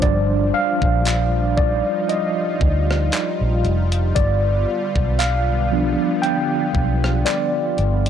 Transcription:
0.00 0.50 G1 loud
0.00 1.02 F3 medium
0.00 4.12 F3 medium
0.00 1.02 G3 medium
0.00 8.09 G3 medium
0.00 1.03 D4 medium
0.00 1.55 D4 medium
0.00 8.09 F4 medium
0.00 4.18 C5 loud
0.00 0.56 D5 loud
0.00 kick loud
0.00 closed hi-hat medium
0.54 1.61 F5 loud
0.82 1.81 A#1 medium
0.82 kick loud
1.05 clap loud
1.05 closed hi-hat medium
1.57 4.14 D#4 medium
1.57 2.11 D5 loud
1.57 kick loud
2.09 3.60 D#5 medium
2.09 closed hi-hat medium
2.61 3.09 D2 medium
2.61 kick loud
2.91 cross-stick medium
3.12 clap loud
3.12 closed hi-hat medium
3.41 3.66 A#1 medium
3.65 4.12 F1 loud
3.65 closed hi-hat soft
3.92 closed hi-hat medium
4.15 4.64 G1 loud
4.15 8.09 D3 medium
4.15 8.09 B3 medium
4.15 5.22 D5 loud
4.15 kick loud
4.15 closed hi-hat medium
4.96 5.95 B1 medium
4.96 kick medium
5.19 6.19 F5 loud
5.19 clap loud
5.19 closed hi-hat medium
5.72 8.09 F3 medium
5.72 8.09 B3 medium
5.72 8.09 D4 medium
6.22 7.22 G5 loud
6.22 closed hi-hat medium
6.75 7.23 B1 medium
6.75 kick medium
7.04 cross-stick loud
7.25 8.02 D5 loud
7.25 clap loud
7.25 closed hi-hat medium
7.78 8.09 G1 medium
7.78 closed hi-hat soft
8.06 closed hi-hat medium

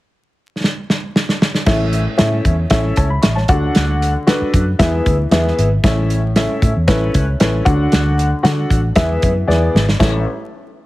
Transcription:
0.64 snare medium
0.90 snare medium
1.16 snare medium
1.29 snare medium
1.42 snare loud
1.55 snare medium
1.66 2.06 A1 loud
1.66 2.41 A2 medium
1.66 2.02 C#4 medium
1.66 2.01 E4 medium
1.66 2.02 A4 medium
1.66 2.02 E5 medium
1.66 kick medium
1.66 snare loud
1.66 crash medium
1.93 closed hi-hat medium
2.17 2.39 A2 medium
2.17 2.53 C#4 medium
2.17 2.53 E4 medium
2.17 2.53 A4 medium
2.17 2.53 E5 medium
2.17 snare loud
2.17 closed hi-hat medium
2.45 2.64 E2 medium
2.45 kick medium
2.45 closed hi-hat medium
2.70 2.90 A1 medium
2.70 3.06 C#4 medium
2.70 3.06 E4 medium
2.70 3.06 A4 medium
2.70 2.97 E5 medium
2.70 kick loud
2.70 snare loud
2.70 closed hi-hat medium
2.96 3.17 C#2 medium
2.96 3.10 C#5 soft
2.96 3.09 A5 soft
2.96 kick medium
2.96 closed hi-hat medium
3.10 3.22 B5 medium
3.22 3.44 A1 medium
3.22 3.35 E5 soft
3.22 3.35 C#6 medium
3.22 snare loud
3.22 closed hi-hat loud
3.35 3.61 C#5 soft
3.35 3.60 A5 medium
3.35 snare soft
3.48 3.69 D2 medium
3.48 4.23 D3 medium
3.48 4.11 D4 medium
3.48 4.12 F#4 medium
3.48 4.12 A4 medium
3.48 4.11 F#5 medium
3.48 kick loud
3.48 closed hi-hat medium
3.75 4.15 D2 medium
3.75 snare medium
3.75 closed hi-hat medium
4.02 closed hi-hat medium
4.27 4.62 D4 medium
4.27 4.62 F#4 medium
4.27 4.62 A4 medium
4.27 4.62 B4 medium
4.27 snare loud
4.27 closed hi-hat medium
4.41 muted fingered electric bass stroke soft
4.54 4.73 F#2 medium
4.54 kick medium
4.54 closed hi-hat medium
4.79 4.99 E2 medium
4.79 5.53 E3 medium
4.79 5.14 B3 medium
4.79 5.14 E4 medium
4.79 5.14 G#4 medium
4.79 5.14 E5 medium
4.79 kick loud
4.79 snare loud
4.79 closed hi-hat loud
5.06 5.26 D2 medium
5.06 kick medium
5.06 closed hi-hat medium
5.31 5.51 E2 medium
5.31 5.67 B3 medium
5.31 5.67 E4 medium
5.31 5.66 G#4 medium
5.31 5.67 E5 medium
5.31 snare loud
5.31 closed hi-hat medium
5.47 snare soft
5.58 5.78 G#1 medium
5.58 closed hi-hat medium
5.84 6.46 A1 loud
5.84 6.58 A2 medium
5.84 6.19 C#4 medium
5.84 6.19 E4 medium
5.84 6.19 A4 medium
5.84 6.19 E5 medium
5.84 kick loud
5.84 snare loud
5.84 closed hi-hat medium
6.10 closed hi-hat medium
6.36 6.71 C#4 medium
6.36 6.71 E4 medium
6.36 6.71 A4 medium
6.36 6.71 E5 medium
6.36 snare loud
6.36 closed hi-hat medium
6.62 6.72 A2 medium
6.62 kick medium
6.62 closed hi-hat medium
6.76 6.86 E2 medium
6.88 7.08 A1 medium
6.88 7.23 C#4 medium
6.88 7.23 E4 medium
6.88 7.23 A4 medium
6.88 7.23 B4 medium
6.88 kick medium
6.88 snare loud
6.88 closed hi-hat medium
7.14 7.34 C#2 medium
7.14 kick medium
7.14 closed hi-hat medium
7.40 7.60 A1 medium
7.40 7.66 C#4 medium
7.40 7.66 E4 medium
7.40 7.64 A4 medium
7.40 7.66 B4 medium
7.40 snare loud
7.40 closed hi-hat medium
7.65 7.86 D2 medium
7.65 8.40 D3 medium
7.65 8.28 D4 medium
7.65 8.28 F#4 medium
7.65 8.28 A4 medium
7.65 8.28 F#5 medium
7.65 kick loud
7.65 closed hi-hat medium
7.92 8.32 D2 loud
7.92 snare loud
7.92 closed hi-hat medium
8.19 closed hi-hat medium
8.43 8.64 D3 medium
8.43 8.79 D4 medium
8.43 8.79 F#4 medium
8.43 8.79 A4 medium
8.43 8.79 F#5 medium
8.43 snare loud
8.43 closed hi-hat medium
8.70 8.90 A1 medium
8.70 kick medium
8.70 closed hi-hat medium
8.95 9.16 E2 medium
8.95 9.70 E3 medium
8.95 9.31 B3 medium
8.95 9.31 E4 medium
8.95 9.31 G#4 medium
8.95 9.31 E5 medium
8.95 kick medium
8.95 snare loud
8.95 closed hi-hat medium
9.22 9.42 F#2 medium
9.22 kick medium
9.22 closed hi-hat medium
9.47 9.67 E2 medium
9.47 9.83 B3 medium
9.47 9.83 E4 medium
9.47 9.83 G#4 medium
9.47 9.83 D5 medium
9.47 snare medium
9.74 9.94 G#1 medium
9.74 snare loud
9.89 snare medium
9.99 10.24 A1 medium
9.99 10.24 C#4 medium
9.99 10.24 E4 medium
9.99 10.24 A4 medium
9.99 10.24 E5 medium
9.99 kick medium
9.99 snare medium
9.99 crash medium

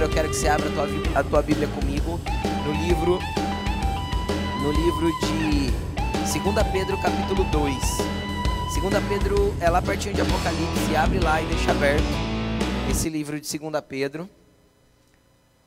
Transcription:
0.00 1.15 G4 loud
0.11 0.32 E1 loud
0.11 kick loud
0.11 open hi-hat medium
0.42 0.53 E1 medium
0.42 kick medium
0.42 open hi-hat medium
0.58 0.78 E1 medium
0.58 snare loud
0.58 open hi-hat medium
0.88 0.99 E1 medium
0.88 open hi-hat medium
1.04 1.34 E1 medium
1.04 kick loud
1.04 open hi-hat medium
1.35 kick medium
1.35 open hi-hat medium
1.51 1.70 A1 medium
1.51 snare loud
1.51 open hi-hat medium
1.81 1.91 E1 medium
1.81 kick medium
1.81 open hi-hat medium
1.97 2.17 E1 medium
1.97 kick loud
1.97 open hi-hat medium
2.27 2.38 B1 medium
2.27 2.42 A5 loud
2.27 kick medium
2.27 snare soft
2.27 open hi-hat medium
2.43 2.63 E1 medium
2.43 2.58 G5 loud
2.43 snare loud
2.43 open hi-hat medium
2.59 2.74 B5 medium
2.73 2.84 E2 medium
2.73 2.90 A5 medium
2.73 open hi-hat medium
2.90 3.09 E1 medium
2.90 3.05 G5 loud
2.90 kick loud
2.90 open hi-hat medium
3.07 3.21 B5 loud
3.19 3.30 E1 medium
3.19 3.36 A5 loud
3.19 open hi-hat medium
3.36 3.55 E1 medium
3.36 3.51 G5 loud
3.36 snare loud
3.36 open hi-hat medium
3.52 3.67 B5 loud
3.66 3.77 E1 medium
3.66 3.81 A5 loud
3.66 kick medium
3.66 open hi-hat medium
3.82 4.02 E1 loud
3.82 3.97 G5 loud
3.82 kick loud
3.82 open hi-hat medium
3.96 4.11 B5 loud
4.12 4.23 E1 medium
4.12 5.48 B5 loud
4.12 kick medium
4.12 snare soft
4.12 open hi-hat medium
4.28 4.47 E1 medium
4.28 snare loud
4.28 open hi-hat medium
4.59 4.69 E1 loud
4.59 open hi-hat medium
4.75 5.04 E1 medium
4.75 kick loud
4.75 open hi-hat medium
5.06 open hi-hat medium
5.21 5.40 A1 medium
5.21 snare loud
5.21 open hi-hat medium
5.51 5.62 E1 medium
5.51 kick medium
5.51 open hi-hat medium
5.68 5.87 E1 medium
5.68 kick loud
5.68 open hi-hat medium
5.98 6.08 B1 medium
5.98 6.13 A5 loud
5.98 kick medium
5.98 snare soft
5.98 open hi-hat medium
6.14 6.33 E1 medium
6.14 6.29 G5 loud
6.14 snare loud
6.14 open hi-hat medium
6.31 6.47 B5 medium
6.44 6.55 E2 medium
6.44 6.59 A5 loud
6.44 open hi-hat medium
6.59 6.79 E1 medium
6.59 6.75 G5 loud
6.59 kick loud
6.59 open hi-hat medium
6.76 6.91 B5 loud
6.90 7.01 E1 medium
6.90 7.08 A5 loud
6.90 open hi-hat medium
7.06 7.26 E1 medium
7.06 7.22 G5 loud
7.06 snare loud
7.06 open hi-hat medium
7.24 7.37 B5 medium
7.37 7.47 E1 medium
7.37 7.52 A5 loud
7.37 kick medium
7.37 open hi-hat medium
7.52 7.72 E1 loud
7.52 7.67 G5 loud
7.52 kick loud
7.52 open hi-hat medium
7.68 7.82 B5 medium
7.83 7.93 E1 medium
7.83 9.18 B5 loud
7.83 kick medium
7.83 open hi-hat medium
7.98 8.17 E1 medium
7.98 snare loud
7.98 open hi-hat medium
8.28 8.38 E1 medium
8.28 open hi-hat medium
8.45 8.74 E1 loud
8.45 kick loud
8.45 open hi-hat medium
8.75 kick medium
8.75 open hi-hat medium
8.90 9.10 A1 medium
8.90 snare loud
8.90 open hi-hat medium
9.21 9.31 E1 medium
9.21 kick medium
9.21 open hi-hat medium
9.36 9.56 E1 medium
9.36 kick loud
9.36 open hi-hat medium
9.66 9.77 B1 medium
9.66 kick medium
9.66 open hi-hat medium
9.83 10.02 E1 medium
9.83 snare medium
10.13 10.23 E2 medium
10.13 snare medium
10.22 snare medium
10.28 10.72 E1 loud
10.28 10.75 E2 medium
10.28 10.75 B2 loud
10.28 10.75 E3 loud
10.28 kick loud
10.28 crash loud
10.75 11.04 A1 medium
10.75 11.05 A2 medium
10.75 11.05 E3 loud
10.75 11.05 A3 loud
10.75 snare loud
10.75 open hi-hat medium
11.06 11.21 E1 medium
11.06 11.19 E2 medium
11.06 11.19 B2 medium
11.06 kick medium
11.21 11.50 E1 medium
11.21 11.51 E2 loud
11.21 11.51 B2 medium
11.21 11.52 E3 loud
11.21 kick loud
11.21 open hi-hat medium
11.52 11.95 B1 medium
11.52 11.97 B2 loud
11.52 11.97 F#3 loud
11.52 11.98 B3 loud
11.52 kick medium
11.68 snare loud
11.68 open hi-hat medium
11.97 12.13 D2 loud
11.97 12.13 D3 medium
11.97 12.13 A3 medium
11.97 12.14 D4 loud
11.97 kick loud
11.97 crash loud
12.13 12.57 A1 medium
12.13 12.59 A2 medium
12.13 12.60 E3 loud
12.13 12.60 A3 loud
12.60 12.88 B1 medium
12.60 12.90 B2 loud
12.60 12.90 F#3 loud
12.60 12.90 B3 loud
12.60 snare loud
12.60 open hi-hat medium
12.90 13.05 E1 medium
12.90 13.04 E2 medium
12.90 13.04 B2 medium
12.90 kick medium

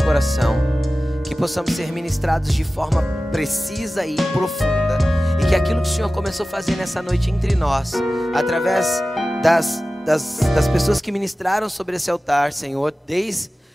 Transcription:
0.00 0.38 C#2 medium
0.00 0.44 F#3 soft
0.00 0.43 A#3 soft
0.00 0.43 B3 soft
0.00 0.43 C#5 medium
0.00 0.44 D#5 medium
0.00 kick medium
0.00 closed hi-hat medium
0.41 1.22 C2 loud
0.41 0.98 D#3 soft
0.41 0.98 A#3 soft
0.41 0.98 D4 medium
0.41 1.21 C5 medium
0.41 kick medium
0.41 closed hi-hat medium
0.84 closed hi-hat soft
1.25 muted fingered electric bass stroke soft
1.25 closed hi-hat medium
1.66 muted fingered electric bass stroke soft
1.66 snare medium
1.66 closed hi-hat medium
2.08 2.93 G1 medium
2.08 closed hi-hat medium
2.50 kick medium
2.50 closed hi-hat medium
2.92 3.72 A#1 medium
2.92 4.59 G#3 soft
2.92 4.59 C#4 medium
2.92 5.38 C5 soft
2.92 kick loud
2.92 closed hi-hat medium
3.34 closed hi-hat soft
3.76 muted fingered electric bass stroke soft
3.76 closed hi-hat medium
4.17 4.61 C#5 medium
4.17 snare loud
4.17 closed hi-hat medium
4.59 4.97 G#1 medium
4.59 4.97 G#3 soft
4.59 4.97 C4 soft
4.59 4.97 C#4 medium
4.59 5.03 D#5 loud
4.59 closed hi-hat medium
5.00 5.38 E2 medium
5.00 5.44 C#5 medium
5.00 kick medium
5.00 closed hi-hat medium
5.42 6.22 D#2 loud
5.42 6.63 F#3 medium
5.42 6.63 C#4 soft
5.42 6.64 F4 medium
5.42 6.22 D#5 medium
5.42 kick medium
5.42 closed hi-hat medium
5.84 closed hi-hat medium
6.26 muted fingered electric bass stroke soft
6.26 closed hi-hat medium
6.67 muted fingered electric bass stroke soft
6.67 snare medium
6.67 closed hi-hat medium
7.09 7.89 A#1 medium
7.09 closed hi-hat medium
7.50 kick medium
7.50 closed hi-hat medium
7.92 8.48 A#3 medium
7.92 8.48 B3 soft
7.92 8.48 F#4 medium
7.92 8.36 A#4 medium
8.34 8.41 B4 medium
8.68 8.75 F5 medium
8.75 9.18 D#5 medium
9.16 10.38 G#3 medium
9.16 10.38 B3 soft
9.16 10.38 F4 medium
9.16 9.96 G5 medium
10.38 10.98 A#3 medium
10.38 10.98 D#4 medium
10.38 10.98 F4 medium
10.38 kick loud
10.38 closed hi-hat medium
10.38 crash medium
10.42 10.98 C2 medium
10.42 10.98 G4 medium
10.42 10.98 D5 medium

